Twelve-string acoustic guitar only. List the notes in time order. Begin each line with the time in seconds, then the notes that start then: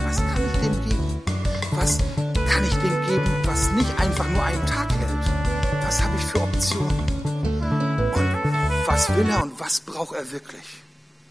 0.01 D4
0.19 C#4
0.36 B3
0.55 C#4
0.91 E4
1.28 D4
1.45 D4
1.63 E4
1.82 D4
2.00 C#4
2.18 D4
2.36 A3
2.54 D4
2.73 C#4
2.90 B3
3.08 C#4
3.44 E4
3.82 D4
4.00 D4
4.17 E4
4.36 D4
4.54 C#4
4.72 D4
4.90 A3
5.10 D4
5.28 C#4
5.46 B3
5.63 C#5
6.00 E4
6.35 D4
6.53 D4
6.71 E4
6.89 D4
7.08 C#4
7.27 D4
7.45 A3
7.62 D4
7.80 C#4
7.98 B3
8.16 C#4
8.54 E4
8.90 D4
9.09 D4
9.26 E4